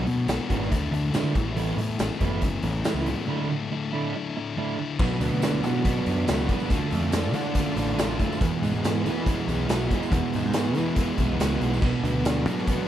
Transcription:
Already playing: B2 F#3
0.05 B2 B3 D4 F#4, muted overdriven electric guitar stroke, closed hi-hat
0.27 B1 F#3 B3 D4 F#4, muted overdriven electric guitar stroke, snare, closed hi-hat, tambourine
0.48 G#1 F#3 B3 D4 F#4, kick, closed hi-hat
0.63 snare
0.69 D2 D3 A3 D4 E4, muted overdriven electric guitar stroke, kick, closed hi-hat
0.91 D2, muted overdriven electric guitar stroke, closed hi-hat
1.12 D3 A3 D4 E4, snare, closed hi-hat, tambourine
1.23 D3
1.34 A1 A2 E3 A3 B3 E4, muted overdriven electric guitar stroke, kick, closed hi-hat
1.55 A2 E3 A3 B3 E4, closed hi-hat
1.77 A2 A3 B3 E4, muted overdriven electric guitar stroke, closed hi-hat
1.98 A1 E3 A3 B3 E4, muted overdriven electric guitar stroke, snare, closed hi-hat, tambourine
2.19 F#1 E3 A3 B3 E4, kick, closed hi-hat
2.41 muted overdriven electric guitar stroke, kick, closed hi-hat
2.62 A1, muted overdriven electric guitar stroke, closed hi-hat
2.84 A2 E3 A3 B3 E4, snare, closed hi-hat, tambourine
2.94 C#2
3.05 A3 B3 E4, muted overdriven electric guitar stroke, closed hi-hat
3.26 D3 A3 D4 E4
3.48 A3 D4 E4, muted overdriven electric guitar stroke
3.70 D3 A3 D4 E4, muted overdriven electric guitar stroke
3.91 D3 A3 D4 E4
4.15 muted overdriven electric guitar stroke
4.37 muted overdriven electric guitar stroke
4.56 D3 A3 D4 E4
4.77 A3 D4 E4, muted overdriven electric guitar stroke
4.98 B1 B2 F#3 B3 D4 F#4, kick, crash
5.02 F#4 B4 D5 B5
5.21 D2 B3, closed hi-hat, tambourine
5.32 D2
5.40 B2 F#3 B3 D4 F#4, snare, closed hi-hat, tambourine
5.62 B2 F#3 B3 D4 F#4, closed hi-hat, tambourine
5.84 F#3 B3 D4 F#4, kick, closed hi-hat, tambourine
5.96 tambourine
6.06 F#2 D4, closed hi-hat, tambourine
6.18 tambourine
6.27 C#2 F#3 B3 D4 F#4, snare, closed hi-hat, tambourine
6.48 B3 D4 F#4, kick, closed hi-hat, tambourine
6.60 tambourine
6.68 D2 D3 A3 D4 F4 A4 A5, kick, closed hi-hat
6.91 F2 A3, closed hi-hat, tambourine
7.02 F2
7.12 D3 A3 D4 F4, snare, closed hi-hat, tambourine
7.33 D3 A3 D4 F4, closed hi-hat, tambourine
7.44 tambourine
7.54 D3 A3 D4 F4, kick, closed hi-hat, tambourine
7.66 tambourine
7.76 A1 D4, closed hi-hat, tambourine
7.97 A1 D3 A3 D4 F4, snare, closed hi-hat, tambourine
8.19 A3 D4 F4, kick, closed hi-hat, tambourine
8.32 tambourine
8.40 E2 B2 E3 G#3 B3 E4 F#4 B4 E5 G#5, kick, closed hi-hat
8.62 G#2 G#3, closed hi-hat, tambourine
8.74 G#2
8.83 E2 B2 E3 G#3 B3 E4, snare, closed hi-hat, tambourine
9.04 E3 G#3 B3 E4, closed hi-hat, tambourine
9.17 tambourine
9.25 E3 G#3 B3 E4, kick, closed hi-hat
9.39 tambourine
9.47 B1 B3, closed hi-hat, tambourine
9.60 tambourine
9.67 B1 E3 G#3 B3 E4, snare, closed hi-hat, tambourine
9.71 F#4, tambourine
9.89 E3 G#3 B3 E4, kick, closed hi-hat
10.03 tambourine
10.09 E2 B2 E3 G#3 B3 E4, kick, closed hi-hat
10.14 E2
10.26 tambourine
10.33 G#2 G#3, closed hi-hat, tambourine
10.46 G#2, tambourine
10.52 E2 B2 E3 G#3 B3 E4, snare, closed hi-hat, tambourine
10.57 tambourine
10.67 tambourine
10.74 E3 G#3 B3 E4, closed hi-hat, tambourine
10.96 E3 G#3 B3 E4, kick, closed hi-hat, tambourine
11.18 B1 B3, kick, closed hi-hat, tambourine
11.31 tambourine
11.37 C#2 E3 G#3 B3 E4 F#4, snare, closed hi-hat, tambourine
11.41 tambourine
11.59 B1 E3 G#3 B3 E4, closed hi-hat
11.74 tambourine
11.80 B1 B2 F#3 B3 D4 F#4 D5 B5, kick, crash
12.03 D2 B3, closed hi-hat, tambourine
12.14 D2
12.23 B2 F#3 B3 D4 F#4, snare, closed hi-hat, tambourine
12.44 B2 F#3 B3 D4 F#4, closed hi-hat, tambourine
12.58 snare, tambourine
12.67 F#3 B3 D4 F#4, kick, closed hi-hat, tambourine
12.80 tambourine

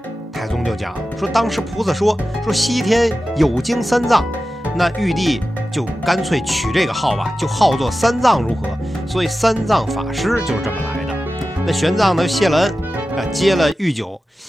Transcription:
0.04 E3 A3 C#4, cowbell, high conga, low agogo
0.20 high conga
0.35 E4 A4 C#5 E5, cowbell, high conga, low agogo, claves
0.50 E2 E3 A3 C#4 F#4 F#5, cowbell, high conga
0.65 cowbell, high conga, low conga, low agogo, claves
0.80 high conga, low agogo
0.95 D2 E4 A4 C#5 E5, cowbell, high conga, low timbale, low agogo
1.12 cowbell, high conga
1.26 E3 F#3 C#4, cowbell, low agogo, claves
1.42 D4 F#4 A4 D5, high conga
1.57 cowbell, high conga, low agogo
1.72 F#2, high conga, low agogo
1.88 cowbell, high conga, low agogo, claves
2.04 high conga
2.18 A1 F#4 C#5 D5 F#5, cowbell, high conga, low timbale, low agogo
2.34 G#4 G#5, high conga, low agogo, claves
2.49 E3 A3 C#4, cowbell, high conga, low agogo
2.66 high conga
2.80 F#4 F#5, cowbell, high conga, low agogo, claves
2.95 E2, cowbell, high conga
3.11 cowbell, high conga, low conga, low agogo, claves
3.22 D#5
3.26 E4 A4 C#5 E5, high conga, low agogo
3.41 D2, cowbell, high conga, low timbale, low agogo
3.57 cowbell, high conga
3.72 C#3 E3 F#3, cowbell, high conga, low agogo, claves
3.88 high conga
4.03 A4 D5 F#5 A5, cowbell, high conga, low agogo
4.18 D2 E3 F#3 C#4 B4 B5, high conga, low agogo
4.34 cowbell, high conga, low agogo, claves
4.50 high conga
4.64 A1 A4 D5 F#5 A5, cowbell, high conga, low timbale, low agogo
4.80 high conga, low agogo, claves
4.95 cowbell, high conga, low agogo
5.10 E3 A3 C#4 G#4 G#5, high conga
5.26 cowbell, high conga, low agogo, claves
5.41 A2, cowbell, high conga
5.56 cowbell, high conga, low conga, low agogo, claves
5.72 high conga, low agogo
5.87 D2, cowbell, high conga, low timbale, low agogo
6.03 F5, cowbell, high conga
6.18 E3 F#3 C#4 F#5, cowbell, high conga, low agogo, claves
6.33 G#5, high conga
6.49 B5, cowbell, high conga, low agogo
6.63 D2 C#6, high conga, low agogo
6.79 D6, cowbell, high conga, low agogo, claves
6.95 E6, high conga
7.10 A1 C#6, cowbell, high conga, low agogo
7.26 A#5, high conga, low agogo, claves
7.41 B5, cowbell, high conga, low agogo
7.51 A5
7.56 E3 A3 C#4, high conga
7.62 B5
7.71 C#6, cowbell, high conga, low agogo, claves
7.87 E2 A5, cowbell, high conga
8.02 cowbell, high conga, low conga, low agogo, claves
8.18 high conga, low conga, low agogo
8.33 D2, cowbell, high conga, low timbale, low agogo
8.49 cowbell, high conga
8.64 cowbell, high conga, low agogo, claves
8.79 E3 F#3 C#4, high conga
8.95 cowbell, high conga, low agogo
9.10 A1, high conga, low agogo
9.25 cowbell, high conga, low agogo, claves
9.42 high conga
9.56 A1 E3 F#3 C#4, cowbell, high conga, low timbale, low agogo
9.71 high conga, low agogo, claves
9.87 C#3 C#4 C#5, high conga, low agogo
10.03 high conga
10.17 E3 E4 A4, high conga, low agogo, claves
10.33 C#2 B3 D4 B4, high conga
10.48 C#3 A3 C#4 A4 C#5, high conga, low conga, low agogo, claves
10.64 C#3 A3 C#4 A4 C#5, high conga, low agogo
10.78 D2, high conga, low agogo
10.94 C#3 C#4 C#5, high conga
11.10 G#3 C#4 G#4, high conga, low agogo, claves
11.25 F#3 A3 F#4 A4, high conga
11.41 high conga, low agogo
11.56 F#2 C#3 A3 C#4 A4 C#5, high conga, low agogo
11.71 high conga, low agogo, claves
11.86 F#3 C#4 F#4 A4, high conga
12.02 A1 E4, high conga, low timbale, low agogo
12.17 C#3 C#4 D4 C#5, high conga, low agogo, claves
12.33 C#3 C#4 E4 C#5, high conga, low agogo
12.49 E4, high conga
12.63 E3 E4 A4, high conga, low agogo, claves
12.78 E2 B3 D4 B4, high conga
12.94 C#3 A3 C#4 A4 C#5, high conga, low conga, low agogo, claves
13.09 C#3 A3 C#4 A4 C#5, high conga, low conga, low agogo
13.24 D2, high conga, low timbale, low agogo
13.40 C#3 C#4 C#5, high conga
13.56 C#4 F#4 C#5, high timbale, low agogo, claves

